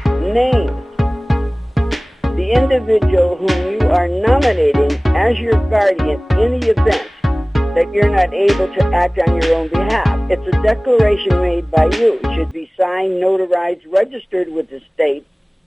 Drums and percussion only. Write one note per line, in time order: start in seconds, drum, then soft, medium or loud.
0.05 kick loud
0.52 kick medium
0.68 cross-stick medium
0.99 kick medium
1.30 kick loud
1.77 kick loud
1.93 cross-stick medium
1.93 snare loud
1.93 clap medium
2.24 kick medium
2.55 kick loud
3.02 kick medium
3.18 cross-stick medium
3.49 snare loud
3.49 clap medium
3.80 kick loud
4.27 kick medium
4.43 cross-stick medium
4.43 snare loud
4.43 clap medium
4.90 snare medium
5.05 kick loud
5.52 kick medium
5.99 kick medium
6.30 kick loud
6.62 snare medium
6.77 kick medium
6.93 cross-stick medium
6.93 snare loud
6.93 clap medium
7.24 kick medium
7.55 kick loud
8.02 kick medium
8.18 cross-stick medium
8.49 snare loud
8.49 clap medium
8.80 kick medium
9.27 kick loud
9.43 cross-stick medium
9.43 snare loud
9.43 clap medium
9.90 snare medium
10.05 kick loud
10.52 kick medium
10.68 cross-stick medium
10.99 kick medium
11.30 kick loud
11.77 kick loud
11.93 cross-stick loud
11.93 snare loud
11.93 clap medium
12.24 kick medium